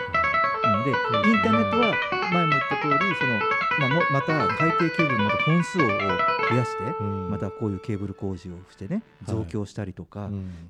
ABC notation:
X:1
M:4/4
L:1/16
Q:1/4=150
K:A
V:1 name="Clean electric guitar"
z e c e c A e c2 B A d c e A d- | d A d B d F G A2 e c G A e c B | B2 A c e B c B c2 B F A B e A | B2 d c B d d c B2 c d e B e B |
[Acea]16- | [Acea]16 |]